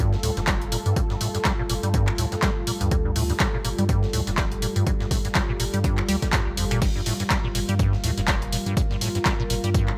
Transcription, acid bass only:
0.00 0.14 G2 loud
0.13 0.16 F2 medium
0.23 0.31 A2 medium
0.37 0.41 G2 medium
0.48 0.55 G3 loud
0.72 0.77 A#2 medium
0.86 0.95 G2 medium
1.10 1.16 G2 medium
1.21 1.28 A2 medium
1.35 1.38 G2 medium
1.45 1.53 G3 loud
1.59 1.63 A#2 loud
1.70 1.74 A#2 medium
1.83 1.89 G3 medium
1.94 2.09 G2 loud
2.08 2.11 F2 medium
2.18 2.26 A2 medium
2.32 2.36 G2 medium
2.43 2.50 G3 loud
2.67 2.72 A#2 medium
2.81 2.90 G2 medium
2.92 2.96 G2 loud
3.05 3.11 G2 medium
3.16 3.23 A2 medium
3.30 3.33 G2 medium
3.40 3.48 G3 loud
3.54 3.58 A#2 loud
3.65 3.69 A#2 medium
3.78 3.84 G3 medium
3.89 4.04 G2 loud
4.03 4.06 F2 medium
4.13 4.21 A2 medium
4.27 4.31 G2 medium
4.38 4.45 G3 loud
4.62 4.67 A#2 medium
4.76 4.85 G2 medium
4.87 4.91 G2 loud
5.00 5.06 G2 medium
5.11 5.19 A2 medium
5.25 5.28 G2 medium
5.35 5.43 G3 loud
5.49 5.53 A#2 loud
5.60 5.64 A#2 medium
5.74 5.79 G3 medium
5.84 6.00 G2 loud
5.98 6.02 F2 medium
6.09 6.16 G3 loud
6.22 6.28 G3 medium
6.33 6.41 G2 medium
6.57 6.65 F2 medium
6.71 6.80 A#2 loud
6.82 6.86 G2 loud
6.96 7.01 G2 medium
7.06 7.14 A2 medium
7.20 7.23 G2 medium
7.30 7.38 G3 loud
7.44 7.48 A#2 loud
7.55 7.59 A#2 medium
7.69 7.75 G3 medium
7.79 7.95 G2 loud
7.93 7.97 F2 medium
8.04 8.11 A2 medium
8.18 8.21 G2 medium
8.28 8.36 G3 loud
8.53 8.57 A#2 medium
8.66 8.75 G2 medium
8.77 8.81 G2 loud
8.91 8.97 G2 medium
9.01 9.09 A2 medium
9.15 9.19 G2 medium
9.26 9.33 G3 loud
9.40 9.43 A#2 loud
9.50 9.55 A#2 medium
9.64 9.70 G3 medium
9.74 9.90 G2 loud
9.88 9.92 F2 medium

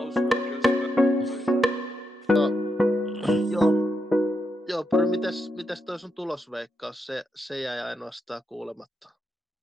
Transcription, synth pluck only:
0.00 0.12 B3 medium
0.00 0.12 C#4 medium
0.00 0.12 F#4 medium
0.00 0.12 C#5 loud
0.16 0.61 B3 medium
0.16 0.61 C#4 medium
0.16 0.61 F#4 medium
0.16 0.61 C#5 medium
0.64 0.95 B3 medium
0.64 0.95 C#4 medium
0.64 0.95 F#4 medium
0.64 0.95 C#5 medium
0.97 1.20 B3 medium
0.97 1.20 C#4 medium
0.97 1.20 F#4 medium
0.97 1.20 C#5 loud
1.48 1.69 B3 medium
1.48 1.69 C#4 medium
1.48 1.69 F#4 medium
1.48 1.69 C#5 medium
2.29 2.76 G#3 medium
2.29 2.76 D#4 medium
2.29 2.76 F#4 medium
2.29 2.76 B4 loud
2.79 3.24 G#3 medium
2.79 3.25 D#4 medium
2.79 3.25 F#4 medium
2.79 3.25 B4 medium
3.28 3.59 G#3 medium
3.28 3.59 D#4 medium
3.28 3.59 F#4 medium
3.28 3.59 B4 medium
3.61 3.83 G#3 medium
3.61 3.83 D#4 medium
3.61 3.84 F#4 medium
3.61 3.84 B4 medium
4.11 4.32 G#3 medium
4.11 4.32 D#4 medium
4.11 4.33 F#4 medium
4.11 4.33 B4 medium
4.92 8.55 A#3 medium
4.92 8.55 D#4 medium
4.92 8.55 F#4 medium
4.92 8.56 C#5 medium

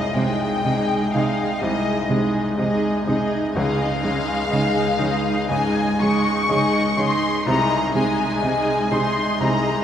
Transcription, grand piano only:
0.00 1.58 C2 soft
0.15 0.94 G#3 soft
0.65 1.43 D#5 soft
1.14 1.92 D#4 soft
1.62 3.51 C2 soft
2.11 2.88 G#3 soft
2.59 3.36 D#5 soft
3.07 3.56 D#4 soft
3.56 5.46 C#2 soft
4.04 4.80 G#3 soft
4.51 5.29 D#5 soft
4.99 5.80 D#4 soft
5.49 6.30 G#2 soft
6.00 6.78 G#3 soft
6.50 7.27 D#5 soft
6.97 7.46 D#4 soft
7.46 9.37 C2 medium
7.94 8.72 G#3 soft
8.42 9.21 D#5 soft
8.91 9.70 D#4 soft
9.40 9.84 C2 soft

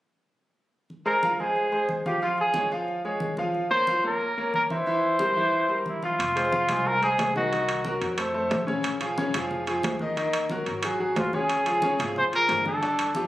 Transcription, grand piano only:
1.06 1.19 G#3 medium
1.06 1.19 G#4 medium
1.06 1.20 C5 medium
1.23 1.36 F3 medium
1.23 1.37 F4 medium
1.23 1.37 F5 medium
1.40 1.67 G#3 medium
1.40 1.67 G#4 medium
1.40 1.67 C5 medium
1.72 1.99 G#3 medium
1.72 1.99 G#4 medium
1.72 1.99 C5 medium
2.06 2.19 F3 medium
2.06 2.19 F4 medium
2.06 2.19 F5 medium
2.22 2.49 F3 medium
2.22 2.50 F4 medium
2.22 2.49 F5 medium
2.56 2.69 G#3 medium
2.56 2.69 G#4 medium
2.56 2.69 C#5 medium
2.71 2.99 F3 medium
2.71 2.99 F4 medium
2.71 2.99 F5 medium
3.05 3.32 G#3 medium
3.05 3.32 G#4 medium
3.05 3.32 C#5 medium
3.38 3.65 F3 medium
3.38 3.65 F4 medium
3.38 3.66 F5 medium
3.71 3.84 A#3 medium
3.71 3.85 A#4 medium
3.71 3.85 C#5 medium
3.87 4.01 F3 medium
3.87 4.01 F4 medium
3.87 4.02 F5 medium
4.04 4.31 A#3 medium
4.04 4.31 A#4 medium
4.04 4.31 C#5 medium
4.38 4.65 A#3 medium
4.38 4.65 A#4 medium
4.38 4.65 C#5 medium
4.70 4.84 E3 medium
4.70 4.84 E4 medium
4.70 4.84 E5 medium
4.87 5.14 E3 medium
4.87 5.14 E4 medium
4.87 5.14 E5 medium
5.20 5.33 G3 medium
5.20 5.34 G4 medium
5.20 5.34 A#4 medium
5.36 5.64 E3 medium
5.36 5.64 E4 medium
5.36 5.64 E5 medium
5.69 5.97 G3 medium
5.69 5.97 G4 medium
5.69 5.97 A#4 medium
6.02 6.16 F3 medium
6.02 6.17 F4 medium
6.02 6.17 F5 medium
6.36 6.49 G#3 medium
6.36 6.50 G#4 medium
6.36 6.50 C5 medium
6.52 6.66 F3 medium
6.52 6.66 F4 medium
6.52 6.66 F5 medium
6.69 6.97 G#3 medium
6.69 6.97 G#4 medium
6.69 6.97 C5 medium
7.01 7.29 G#3 medium
7.01 7.29 G#4 medium
7.01 7.29 C5 medium
7.35 7.49 D#3 medium
7.35 7.50 D#4 medium
7.35 7.50 D#5 medium
7.53 7.80 D#3 medium
7.53 7.80 D#4 medium
7.53 7.80 D#5 medium
7.85 8.13 F#3 medium
7.85 8.13 F#4 medium
7.85 8.13 A#4 medium
8.18 8.32 A3 medium
8.18 8.32 A4 medium
8.18 8.32 C5 medium
8.34 8.62 A3 medium
8.34 8.62 A4 medium
8.34 8.62 C5 medium
8.67 8.95 C#3 medium
8.67 8.95 C#4 medium
8.67 8.95 C#5 medium
9.00 9.14 F3 medium
9.00 9.15 F4 medium
9.00 9.15 G#4 medium
9.18 9.31 C#3 medium
9.18 9.32 C#4 medium
9.18 9.32 C#5 medium
9.35 9.62 F3 medium
9.35 9.62 F4 medium
9.35 9.62 G#4 medium
9.68 9.95 F3 medium
9.68 9.95 F4 medium
9.68 9.95 G#4 medium
10.01 10.14 D#3 medium
10.01 10.15 D#4 medium
10.01 10.15 D#5 medium
10.17 10.44 D#3 medium
10.17 10.44 D#4 medium
10.17 10.45 D#5 medium
10.51 10.78 F#3 medium
10.51 10.78 F#4 medium
10.51 10.78 A#4 medium
10.84 10.97 F#3 medium
10.84 10.97 F#4 medium
10.84 10.98 G#4 medium
11.00 11.27 F#3 medium
11.00 11.27 F#4 medium
11.00 11.27 G#4 medium
11.33 11.61 C#3 medium
11.33 11.61 C#4 medium
11.33 11.61 C#5 medium
11.66 11.80 F3 medium
11.66 11.80 F4 medium
11.66 11.80 G#4 medium
11.83 11.96 C#3 medium
11.83 11.97 C#4 medium
11.83 11.97 C#5 medium
12.00 12.27 F3 medium
12.00 12.27 F4 medium
12.00 12.27 G#4 medium
12.32 12.60 F3 medium
12.32 12.60 F4 medium
12.32 12.60 G#4 medium
12.65 12.79 D3 medium
12.65 12.79 D4 medium
12.65 12.79 D5 medium
12.82 13.09 D3 medium
12.82 13.10 D4 medium
12.82 13.10 D5 medium
13.15 13.27 F3 medium
13.15 13.27 F4 medium
13.15 13.27 G4 medium

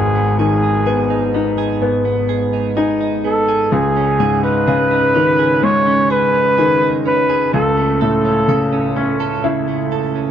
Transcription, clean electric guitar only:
0.00 1.80 G#2 medium
0.00 0.15 B3 medium
0.00 0.39 G#4 medium
0.15 1.33 B3 medium
0.39 0.86 G#4 medium
0.63 1.10 D#4 soft
0.87 1.58 G#4 medium
1.10 2.53 D#4 medium
1.34 2.04 B3 medium
1.58 2.29 G#4 medium
1.82 3.82 G#2 medium
2.05 3.23 B3 medium
2.29 2.76 G#4 medium
2.53 3.00 D#4 soft
2.77 3.48 G#4 medium
3.01 3.99 D#4 medium
3.24 3.82 B3 medium
3.48 4.20 G#4 medium
3.72 5.61 C#3 medium
3.96 5.15 C#4 medium
4.20 4.66 G#4 medium
4.44 4.90 D#4 soft
4.68 5.38 G#4 medium
4.91 6.33 D#4 medium
5.15 5.86 C#4 medium
5.39 6.09 G#4 medium
5.63 7.52 C#3 medium
5.87 7.05 C#4 medium
6.10 6.57 G#4 medium
6.34 6.81 D#4 soft
6.58 7.28 G#4 medium
6.82 7.63 D#4 soft
7.06 7.77 C#4 medium
7.30 7.63 G#4 medium
7.53 9.43 C#3 medium
7.77 8.95 A3 medium
8.01 8.48 A4 medium
8.25 8.71 C#4 soft
8.49 9.19 A4 medium
8.73 10.14 C#4 medium
8.96 9.67 A3 medium
9.20 9.91 A4 medium
9.44 10.31 C#3 medium
9.68 10.31 A3 medium
9.92 10.31 A4 medium
10.15 10.31 C#4 soft

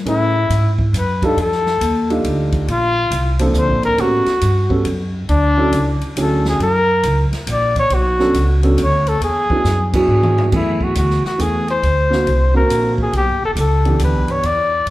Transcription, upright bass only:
0.05 0.48 A2 medium
0.50 0.92 G#2 medium
0.93 1.36 F#2 medium
1.36 1.79 F2 medium
1.81 2.23 D#2 medium
2.24 2.66 D2 medium
2.67 3.10 A#1 medium
3.10 3.53 C2 medium
3.54 3.68 D2 medium
3.68 3.82 A#1 medium
3.83 3.97 A1 medium
3.97 4.24 A2 medium
4.26 muted upright bass stroke soft
4.42 4.84 G2 medium
4.85 5.28 F#2 medium
5.29 5.71 D2 medium
5.72 5.99 C#2 medium
6.01 muted upright bass stroke soft
6.16 6.59 D2 medium
6.59 7.02 F#2 medium
7.03 7.30 C#2 medium
7.31 muted upright bass stroke soft
7.47 7.89 A#1 medium
7.90 8.33 B1 medium
8.33 8.76 C#2 medium
8.77 9.20 D2 medium
9.20 9.47 E2 medium
9.50 muted upright bass stroke soft
9.64 10.07 F#2 medium
10.08 10.50 G#2 medium
10.52 10.94 F#2 medium
10.95 11.22 D2 medium
11.24 muted upright bass stroke soft
11.39 11.81 E2 medium
11.83 12.25 D2 medium
12.26 12.68 C2 medium
12.69 13.11 A#1 medium
13.13 13.29 B1 medium
13.28 13.41 G1 medium
13.42 13.55 E1 medium
13.55 13.98 C#2 medium
13.99 14.14 D2 medium
14.14 14.28 B1 medium
14.28 14.42 G1 medium
14.43 14.85 E2 medium
14.86 14.90 F#2 medium

